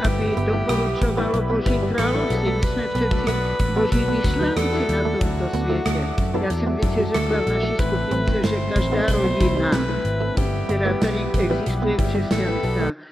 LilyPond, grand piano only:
\new Staff \with { instrumentName = "Grand piano" } { \time 4/4 \key e \minor \tempo 4 = 93 <g b e' b'>8. <g b e' b'>4 <g b e' b'>8. <g b e' b'>8. <g b e' b'>16 <fis b d' gis' a'>8~ | <fis b d' gis' a'>8 r16 <fis b d' a'>4 <fis b d' a'>8. <fis b d' fis'>8. <fis b d' e'>8. | <fis d' e' a'>8. <fis d' e' a'>4 <fis d' e' a'>8. <fis d' e' a'>8. <fis d' e' a'>8. | <a c' e' b'>8. <a c' e' b''>4 <a c' e' d''>8. <a c' e' b''>8. <a c' e' b'>8. |
<g b e' b'>8. <g b e' b'>4 <g b e' b'>8. <g b e' g'>8. <g b e' b'>16 <fis b d' a'>8 | }